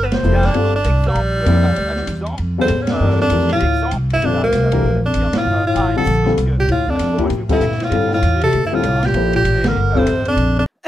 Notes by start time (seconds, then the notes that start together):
Already playing: G1
0.05 B3
0.12 C4, snare, ride
0.23 F1 F3 A#3 E4 A4 C5, hi-hat pedal
0.43 D4, snare, ride
0.54 G1 D3 G3 C4 F4 A4, ride
0.75 D4
0.84 C2, hi-hat pedal, ride
1.03 ride
1.07 G3
1.15 A#1, ride
1.46 F2 C3 F3 A#3 E4 G4, hi-hat pedal, ride
1.76 D2, ride
1.96 snare
2.07 E2, hi-hat pedal, ride
2.26 ride
2.38 F2, ride
2.58 E2 D3 G3 C4 F4 A4
2.68 A2, hi-hat pedal, ride
2.81 E2 C#4
2.87 F2 D4, snare, ride
3.00 G2 E3 A3 D4 G4 A#4
3.10 snare
3.20 F2 D4, snare
3.30 F2 E3 A3 D4 G4 A#4, hi-hat pedal, ride
3.49 A2 F4, snare, ride
3.60 D2, ride
3.91 C2, hi-hat pedal, ride
4.10 G2 E4, ride
4.22 A#1 F2 D3 G3 C4 D4 F4 A4, ride
4.43 D2 A#3
4.52 C2, snare, hi-hat pedal, ride
4.72 E3 A3 D4 G4 A#4, kick, ride
4.84 A#1
5.04 F2 D4
5.14 A1, hi-hat pedal, ride
5.33 A2, muted upright bass stroke, snare, ride
5.37 F4
5.45 G1
5.66 A2 F4
5.75 A1, hi-hat pedal, ride
5.96 D3 G3 C4 F4 A4
6.06 A#1, ride
6.26 D3 G3 C4 F4 A4, snare
6.38 C2, hi-hat pedal, ride
6.58 A#2 G4
6.68 D2 A2 F4, ride
6.88 F2 D4, kick
6.99 F2, snare, hi-hat pedal, ride
7.18 C3 F3 A#3 E4 G4, kick, ride
7.30 A2, ride
7.49 G2 D3 G3 C4 E4 F4 A4, kick, crash
7.60 A#2, hi-hat pedal
7.72 snare
7.80 A2 F4, snare, ride
7.91 G2 D3 G3 C4 F4 A4, ride
8.11 A2 F4, snare
8.22 E2, hi-hat pedal, ride
8.41 C3 A4, ride
8.53 D2, ride
8.64 G2 E4
8.72 A2 D3 G3 C4 F4 A4
8.83 C2, hi-hat pedal, ride
9.03 A#2 G4, snare, ride
9.13 A#1 F3 A#3 E4 A4 C5, ride
9.33 A#2 G4, ride
9.44 A1, hi-hat pedal, ride
9.64 D3 A#4, snare, ride
9.75 G1
9.95 F2 D3 G3 C4 F4 A4, kick
10.06 A1, hi-hat pedal, ride
10.25 F2 D4, ride
10.36 A#1, ride
10.58 F2 D4